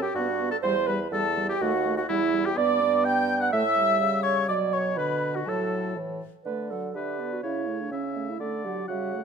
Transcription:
0.02 G4 G5
0.14 G2 B3 F#4 F#5
0.40 B3
0.51 A4 A5
0.63 E2 G3 C5 C6
0.87 G3 B4 B5
1.11 E2 G3 A4 A5
1.37 G3
1.49 G4 G5
1.60 D#2 A3 F#4 F#5
1.85 A3
1.97 F#4 F#5
2.09 E2 G3 E4 E5
2.33 G3
2.44 G4 G5
2.56 G2 B3 D5 D6
2.82 B3
3.05 G5 G6
3.40 F#5 F#6
3.52 A2 A3 E5 E6
3.77 G3
4.00 C#3
4.23 C#5 C#6
4.48 B2 F#3 D5 D6
4.72 C#5 C#6
4.95 D3 B4 B5
5.34 F#4 F#5
5.46 A2 F#3 A4 A5
5.96 A2 E3
6.45 D3 A3 B4 D5
6.70 F#3 A4 F#5
6.95 D3 D4 G4 B4 E5
7.20 B3 D5
7.33 F#4
7.43 C#3 C#4 E4 C#5 E5
7.67 A3 C#5
7.81 D4
7.91 C#3 C#4 E5
8.16 A3 C#5
8.30 E4
8.40 D3 A3 A4 D5
8.65 F#3 G4 F#5
8.88 C#3 G3 F#4 E5 F#5
9.13 A3 C#5

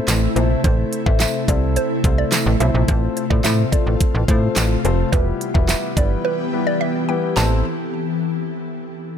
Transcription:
Already playing: C3 A3 C4 E4 A4 C5
0.08 A1, snare, clap, closed hi-hat, tambourine
0.36 A#1 A3 C4 E4 A4 C5, closed hi-hat
0.64 A1 A3 C4 E4 A4 C5, kick, closed hi-hat
0.93 closed hi-hat
1.06 A1 A3 C4 E4 A4 C5 E5, kick
1.20 E5, snare, clap, closed hi-hat, tambourine
1.48 C2 A3 C4 E4 A4 C5 D5, kick, closed hi-hat
1.76 C5, closed hi-hat
2.04 C2 A3 C4 E4 A4 C5, kick, closed hi-hat
2.18 D5
2.32 snare, clap, closed hi-hat, tambourine
2.46 A1
2.60 B1 A3 C4 E4 A4 C5 E5, closed hi-hat
2.75 A#1
2.88 A1 A3 C4 F4 A4 C5, kick, closed hi-hat
3.17 closed hi-hat
3.30 A2 A3 C4 F4 A4 C5 D5, kick
3.44 A2 E5, snare, clap, closed hi-hat, tambourine
3.72 A3 C4 F4 A4 C5 D5, kick, closed hi-hat
3.87 A1
4.00 kick, closed hi-hat
4.15 A1
4.28 A2 A3 C4 F4 A4 C5, kick, closed hi-hat
4.56 A1, snare, clap, closed hi-hat, tambourine
4.84 F1 A3 C4 F4 A4 C5, closed hi-hat
5.12 E1 E3 G3 B3 E4 G4 B4, kick, closed hi-hat
5.41 closed hi-hat
5.54 E1 G3 B3 E4 G4 B4 E5, kick
5.69 E5, snare, clap, closed hi-hat, tambourine
5.97 G1 G3 B3 E4 G4 B4 D5, kick, closed hi-hat
6.25 B4
6.53 G3 B3 E4 G4 B4
6.67 D5
6.81 E5
7.08 G3 B3 E4 G4 B4 G5
7.36 A1 C4 E4 A4 C5 A5, snare, clap, tambourine

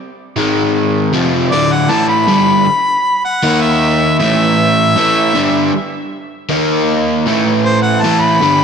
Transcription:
0.36 G#2 D#3 G#3
1.13 F2 C3 F3
1.51 D2 A2 D3 D5
1.72 F#5
1.89 A2 E3 A3 A5
2.09 B5
2.27 G2 D3 G3
2.66 muted overdriven electric guitar stroke
3.25 F#5
3.43 D#3 A#3 D#4
3.61 E5
4.19 A2 E3 A3 E5
4.96 A2 E3 A3
5.34 G2 D3 G3
5.73 muted overdriven electric guitar stroke
6.49 D#3 A#3 D#4
7.26 A2 E3 A3
7.64 C5
7.82 F#5
8.01 A2 E3 A3 A5
8.20 B5
8.41 G2 D3 G3

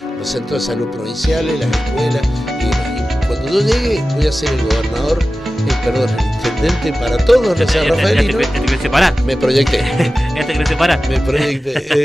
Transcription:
Already playing: D3 G3 B3 D4 F#4 C#5 F#5
0.50 G3 D4 F#4 B4
1.24 B1 D3 A3 B3 D4 F#4 B4, kick, crash, shaker
1.36 closed hi-hat, shaker
1.49 A3, open hi-hat, shaker
1.61 B2 A3 B3 D4 F#4 B4, muted clean electric guitar stroke, closed hi-hat, shaker
1.73 F#5, muted clean electric guitar stroke, kick, snare, clap, shaker
1.86 B1 A3 B3 D4 F#4 A4, closed hi-hat, shaker
1.97 B2 D4 A5, open hi-hat, shaker
2.11 closed hi-hat, shaker
2.23 B2 A3 B3 D4 F#4 D5, muted clean electric guitar stroke, kick, closed hi-hat, shaker
2.35 closed hi-hat, shaker
2.47 D4 F#5, open hi-hat, shaker
2.60 B1 A3 B3 D4 F#4 C#5, closed hi-hat, shaker
2.72 B2 F#5, kick, snare, clap, shaker
2.85 A3 B3 D4 F#4 A4, closed hi-hat, shaker
2.97 C#2 C#3 E3 G3 E4 G4 C#5, muted clean electric guitar stroke, open hi-hat, shaker
3.10 B1 E4, closed hi-hat, shaker
3.21 C#2 C#4 E5, kick, closed hi-hat, shaker
3.35 closed hi-hat, shaker
3.46 B3 E5, open hi-hat, shaker
3.59 C#3 E4 G4 C#5, muted clean electric guitar stroke, closed hi-hat, shaker
3.72 muted clean electric guitar stroke, kick, snare, clap, shaker
3.84 C#2 C#4 E4 G4 E5, closed hi-hat, shaker
3.97 C#3 E4, open hi-hat, shaker
4.09 closed hi-hat, shaker
4.21 E4 G4 C#5, muted clean electric guitar stroke, kick, closed hi-hat, shaker
4.33 closed hi-hat, shaker
4.46 C#2 E4, clap, open hi-hat, shaker
4.59 E4 G4 C#5, closed hi-hat, shaker
4.71 muted clean electric guitar stroke, kick, snare, clap, shaker
4.84 C#2 E4 G4 C#5, closed hi-hat, shaker
4.96 F#1 C#4, open hi-hat, shaker
5.08 G1, closed hi-hat, shaker
5.21 A1 A3 B3 E4 A4 C#5, kick, closed hi-hat, shaker
5.33 closed hi-hat, shaker
5.46 A3, open hi-hat, shaker
5.58 A2 E4 A4 C#5, muted clean electric guitar stroke, closed hi-hat, shaker
5.69 F#5, muted clean electric guitar stroke, kick, snare, clap, shaker
5.83 A1 B3 E4 A4 C#5, closed hi-hat, shaker
5.95 A2 C#4, open hi-hat, shaker
6.08 closed hi-hat, shaker
6.18 A2 E4 A4 E5 A5, muted clean electric guitar stroke, kick, closed hi-hat, shaker
6.32 closed hi-hat, shaker
6.43 C#4 F#5, clap, open hi-hat, shaker
6.57 A1 E4 A4 C#5, closed hi-hat, shaker
6.68 A2 F#5, kick, snare, clap, shaker
6.82 C#4 E4 A4 C#5, closed hi-hat, shaker
6.93 A1 F#5, muted clean electric guitar stroke, open hi-hat, shaker
7.07 F#1 E4, closed hi-hat, shaker
7.17 G1 D3 G3 B3 D4 F#4 G4 D5 E5, kick, closed hi-hat, shaker
7.31 closed hi-hat, shaker
7.42 B3 E5, open hi-hat, shaker
7.56 G2 B3 D4 F#4 G4 B4, muted clean electric guitar stroke, closed hi-hat, shaker
7.69 muted clean electric guitar stroke, kick, snare, clap, shaker
7.81 G1 B3 D4 F#4 G4 D5, closed hi-hat, shaker
7.94 G2 E4, open hi-hat, shaker
8.06 closed hi-hat, shaker
8.18 B3 D4 F#4 G4 D5, muted clean electric guitar stroke, kick, closed hi-hat, shaker
8.31 closed hi-hat, shaker
8.43 G1 E4, clap, open hi-hat, shaker
8.55 B3 D4 F#4 G4 D5, closed hi-hat, shaker
8.68 muted clean electric guitar stroke, kick, snare, clap, shaker
8.80 G1 B3 D4 F#4 G4 D5, closed hi-hat, shaker
8.93 G1 B3, open hi-hat, shaker
9.05 A1, closed hi-hat, shaker
9.17 B1 A3 B3 D4 F#4 A4 D5, kick, closed hi-hat, shaker
9.30 closed hi-hat, shaker
9.42 A3, open hi-hat, shaker
9.55 B2 B3 D4 F#4 A4 D5, muted clean electric guitar stroke, closed hi-hat, shaker
9.66 F#5, muted clean electric guitar stroke, kick, snare, clap, shaker
9.80 B1 B3 D4 F#4 A4 B4, closed hi-hat, shaker
9.90 B2 D4 G5, open hi-hat, shaker
10.05 closed hi-hat, shaker
10.15 B2 B3 D4 F#4 A4 D5 A5, muted clean electric guitar stroke, kick, closed hi-hat, shaker
10.29 closed hi-hat, shaker
10.40 D4 F#5, open hi-hat, shaker
10.54 B1 B3 D4 F#4 A4 E5, closed hi-hat, shaker
10.65 B2 F#5, kick, snare, clap, shaker
10.79 B3 D4 F#4 A4 C#5, closed hi-hat, shaker
10.91 C#2 C#3 E3 G3 E4 G4 C#5, muted clean electric guitar stroke, open hi-hat, shaker
11.04 B1 E4, closed hi-hat, shaker
11.15 C#2 C#4 E5, kick, closed hi-hat, shaker
11.29 closed hi-hat, shaker
11.40 B3 E5, open hi-hat, shaker

